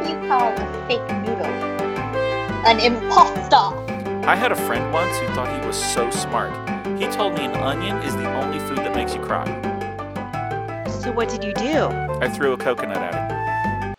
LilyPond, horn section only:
\new Staff \with { instrumentName = "Horn section" } { \time 4/4 \key g \major \tempo 4 = 172 << { a'8 g'4 fis'2 r8 | g'4 a'4 c''4 b'8 a'8~ | a'8 g'4 fis'4 r4. | g'4 a'4 c''4 b'8 a'8~ |
a'8 g'4 fis'2 r8 | g'4 a'4 c''8 b'4. | a'4 g'8 fis'2 r8 | r1 |
r1 | r1 | } \\ { d'8 <b d'>4 <a c'>2 r8 | <b d'>4 d'4 <e' g'>4. d'8~ | d'8 <b d'>4 <a c'>2 r8 | <b d'>4 d'4 <e' g'>4. d'8~ |
d'8 <b d'>4 <a c'>2 r8 | <b d'>4 d'4 <e' g'>8 <e' g'>4. | d'4. <a c'>2 r8 | r1 |
r1 | r1 | } >> }